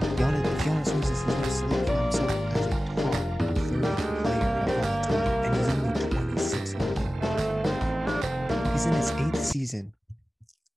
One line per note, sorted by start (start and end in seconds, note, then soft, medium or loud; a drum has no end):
0.00 0.14 F#1 medium
0.00 0.15 C4 medium
0.00 0.07 C4 medium
0.00 0.14 D#4 medium
0.00 0.07 D#4 medium
0.00 0.14 G#4 medium
0.00 0.16 G#4 medium
0.00 0.08 G#4 medium
0.00 snare loud
0.00 ride soft
0.00 tambourine medium
0.10 0.18 C4 medium
0.10 0.18 D#4 medium
0.10 0.18 G#4 medium
0.17 0.54 F1 loud
0.17 1.84 C4 medium
0.17 0.99 C4 medium
0.17 1.84 F4 medium
0.17 0.99 F4 medium
0.17 1.84 G#4 medium
0.17 0.58 G#4 loud
0.17 kick loud
0.17 ride medium
0.17 tambourine medium
0.45 0.50 C4 medium
0.45 0.50 F4 medium
0.45 0.50 G#4 medium
0.45 snare loud
0.45 ride medium
0.45 tambourine medium
0.53 0.65 C4 medium
0.53 0.65 F4 medium
0.53 0.65 G#4 medium
0.59 0.96 G#1 loud
0.59 clap loud
0.59 ride medium
0.59 tambourine medium
0.86 0.97 C4 medium
0.86 0.97 F4 medium
0.86 0.98 G4 medium
0.86 1.02 G4 medium
0.86 snare loud
0.86 ride medium
0.86 tambourine medium
1.02 1.45 F1 medium
1.02 1.84 C4 medium
1.02 1.84 F4 medium
1.02 1.72 G#4 loud
1.02 kick loud
1.02 ride medium
1.02 tambourine medium
1.28 1.34 C4 medium
1.28 1.34 F4 medium
1.28 1.35 G#4 medium
1.28 snare loud
1.28 ride medium
1.28 tambourine medium
1.38 1.49 C4 medium
1.38 1.50 F4 medium
1.38 1.50 G4 medium
1.44 1.67 C2 loud
1.44 clap loud
1.44 ride medium
1.44 tambourine loud
1.70 1.84 B1 medium
1.70 1.76 C4 medium
1.70 1.77 F4 medium
1.70 1.77 G4 medium
1.70 1.88 C5 loud
1.70 snare medium
1.70 ride soft
1.70 tambourine medium
1.80 1.87 C4 medium
1.80 1.88 F4 medium
1.80 1.88 A#4 medium
1.87 2.23 A#1 loud
1.87 2.52 A#2 medium
1.87 3.53 D4 medium
1.87 3.53 F4 medium
1.87 2.14 F4 medium
1.87 3.53 A#4 medium
1.87 2.14 A#4 medium
1.87 2.14 D5 loud
1.87 kick loud
1.87 ride medium
1.87 tambourine medium
2.13 2.19 D4 medium
2.13 2.19 F4 medium
2.13 2.95 F4 medium
2.13 2.19 A#4 medium
2.13 2.95 A#4 medium
2.13 2.54 D5 medium
2.13 snare loud
2.13 ride medium
2.13 tambourine medium
2.22 2.34 D4 medium
2.22 2.34 F4 medium
2.22 2.34 G4 medium
2.29 2.65 G#1 medium
2.29 clap loud
2.29 ride medium
2.29 tambourine medium
2.55 2.66 D4 medium
2.55 2.67 F4 medium
2.55 2.67 A#4 medium
2.55 snare loud
2.55 ride medium
2.55 tambourine medium
2.71 3.07 G1 medium
2.71 kick loud
2.71 ride medium
2.71 tambourine medium
2.97 3.03 D4 medium
2.97 3.03 F4 medium
2.97 3.04 G#4 loud
2.97 snare loud
2.97 ride medium
2.97 tambourine medium
3.05 3.18 D4 medium
3.05 3.13 F4 medium
3.05 3.13 A#4 loud
3.13 3.36 F1 medium
3.13 3.40 F4 medium
3.13 3.39 A#4 medium
3.13 snare soft
3.13 clap loud
3.13 tambourine loud
3.40 3.54 E2 medium
3.40 3.81 G#4 medium
3.40 3.81 D5 medium
3.40 mid tom medium
3.40 tambourine soft
3.48 floor tom loud
3.55 3.92 D#2 loud
3.55 4.21 D#3 medium
3.55 5.23 G3 medium
3.55 5.23 A#3 medium
3.55 5.23 D4 medium
3.55 3.63 F4 medium
3.55 kick loud
3.55 closed hi-hat medium
3.55 tambourine medium
3.62 5.26 G4 medium
3.81 3.93 G3 medium
3.81 4.01 G3 medium
3.81 4.64 A#3 medium
3.81 3.93 D4 medium
3.81 4.24 D4 medium
3.81 3.93 D#4 medium
3.81 4.23 G4 medium
3.81 3.93 A#4 medium
3.81 snare loud
3.81 closed hi-hat medium
3.81 tambourine medium
3.98 4.34 D2 medium
3.98 4.27 G#3 medium
3.98 clap medium
3.98 closed hi-hat medium
3.98 tambourine medium
4.24 4.35 G3 medium
4.24 4.67 A#3 medium
4.24 4.35 D4 medium
4.24 5.06 D4 medium
4.24 4.36 D#4 medium
4.24 4.36 G4 medium
4.24 5.06 G4 medium
4.24 4.68 A#4 loud
4.24 snare loud
4.24 closed hi-hat medium
4.24 tambourine medium
4.41 4.63 C2 medium
4.41 kick loud
4.41 closed hi-hat medium
4.41 tambourine medium
4.66 4.81 A#1 medium
4.66 4.78 G3 medium
4.66 4.86 C4 loud
4.66 4.78 D4 medium
4.66 4.78 D#4 medium
4.66 4.78 A#4 medium
4.66 4.82 C5 medium
4.66 snare loud
4.66 closed hi-hat medium
4.66 tambourine medium
4.83 5.05 G1 medium
4.83 5.10 A#3 medium
4.83 5.07 A#4 loud
4.83 clap loud
4.83 closed hi-hat medium
4.83 tambourine medium
5.08 5.23 C#2 medium
5.08 5.20 G3 medium
5.08 5.20 D4 medium
5.08 5.20 D#4 medium
5.08 5.90 E4 medium
5.08 5.90 G4 medium
5.08 5.90 A#4 loud
5.08 5.21 A#4 medium
5.08 snare medium
5.08 closed hi-hat medium
5.08 tambourine soft
5.12 5.59 A#3 medium
5.26 5.62 C2 medium
5.26 5.91 C3 medium
5.26 6.93 E3 medium
5.26 6.93 A#3 medium
5.26 6.93 C4 medium
5.26 6.93 G4 medium
5.26 kick loud
5.26 closed hi-hat medium
5.26 tambourine medium
5.51 5.63 G3 medium
5.51 5.63 C4 medium
5.51 5.63 E4 medium
5.51 5.63 A#4 medium
5.51 snare loud
5.51 closed hi-hat medium
5.51 tambourine medium
5.58 5.66 C4 medium
5.65 6.05 D2 medium
5.65 5.74 A#3 medium
5.65 closed hi-hat medium
5.69 5.85 G#3 medium
5.69 clap medium
5.69 tambourine medium
5.84 5.95 A#3 medium
5.94 6.06 G3 medium
5.94 6.06 C4 medium
5.94 6.06 E4 medium
5.94 6.06 A#4 medium
5.94 snare loud
5.94 closed hi-hat medium
5.94 tambourine medium
6.11 6.47 E2 loud
6.11 kick loud
6.11 closed hi-hat medium
6.11 tambourine medium
6.37 6.48 G3 medium
6.37 6.48 C4 medium
6.37 6.48 E4 medium
6.37 6.48 G4 medium
6.37 6.46 G5 medium
6.37 snare loud
6.37 closed hi-hat medium
6.37 tambourine medium
6.46 6.53 F5 medium
6.53 6.75 G2 medium
6.53 6.92 E5 medium
6.53 clap loud
6.53 closed hi-hat medium
6.53 tambourine loud
6.79 6.93 F#1 medium
6.79 6.90 G3 medium
6.79 6.90 C4 medium
6.79 6.90 E4 medium
6.79 6.91 A#4 medium
6.79 snare medium
6.79 closed hi-hat medium
6.79 tambourine medium
6.95 7.32 F1 loud
6.95 8.62 D#3 medium
6.95 8.62 A3 medium
6.95 8.62 C4 medium
6.95 8.62 F4 medium
6.95 kick loud
6.95 closed hi-hat medium
6.95 tambourine medium
7.21 7.66 A3 medium
7.21 7.33 A3 medium
7.21 8.04 C4 medium
7.21 7.33 D#4 medium
7.21 7.65 D#4 medium
7.21 7.33 F4 medium
7.21 7.61 A4 medium
7.21 7.33 C5 medium
7.21 snare loud
7.21 closed hi-hat medium
7.21 tambourine soft
7.38 7.74 G1 medium
7.38 clap medium
7.38 closed hi-hat medium
7.38 tambourine medium
7.64 7.75 A3 medium
7.64 8.09 C4 medium
7.64 7.76 D#4 medium
7.64 8.46 D#4 medium
7.64 7.76 F4 medium
7.64 8.46 A4 medium
7.64 8.04 C5 medium
7.64 7.76 C5 medium
7.64 snare loud
7.64 closed hi-hat medium
7.64 tambourine medium
7.81 8.17 A1 medium
7.81 kick loud
7.81 closed hi-hat medium
7.81 tambourine medium
8.06 8.17 A3 medium
8.06 8.23 D4 loud
8.06 8.18 D#4 medium
8.06 8.18 F4 medium
8.06 8.18 C5 medium
8.06 8.23 D5 medium
8.06 snare loud
8.06 closed hi-hat medium
8.06 tambourine medium
8.23 8.45 F1 medium
8.23 8.51 C4 medium
8.23 8.49 C5 loud
8.23 clap medium
8.23 closed hi-hat medium
8.23 tambourine loud
8.49 8.63 B1 medium
8.49 8.60 A3 medium
8.49 9.35 A#3 medium
8.49 9.30 D4 medium
8.49 8.60 D#4 medium
8.49 9.30 F4 medium
8.49 8.60 F4 medium
8.49 9.34 A#4 medium
8.49 8.61 D5 medium
8.49 snare medium
8.49 closed hi-hat medium
8.49 tambourine soft
8.65 9.08 A#1 loud
8.65 9.31 A#2 medium
8.65 9.53 D3 medium
8.65 9.53 F3 medium
8.65 9.53 A#3 medium
8.65 9.53 F4 medium
8.65 kick loud
8.65 closed hi-hat medium
8.65 tambourine medium
8.92 9.03 A#3 medium
8.92 9.03 D4 medium
8.92 9.03 F4 medium
8.92 9.03 D5 medium
8.92 snare loud
8.92 closed hi-hat medium
8.92 tambourine soft
9.07 9.44 D2 medium
9.07 clap medium
9.07 closed hi-hat medium
9.07 tambourine medium
9.34 9.45 A#3 medium
9.34 9.45 D4 medium
9.34 9.46 F4 medium
9.34 9.46 D5 medium
9.34 snare loud
9.34 closed hi-hat medium
9.34 tambourine medium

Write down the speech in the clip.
Giannis, if Giannis wins this, he's gonna solidify himself as a top 30 player of all time. And he's only 26 years old. He's in his eighth season.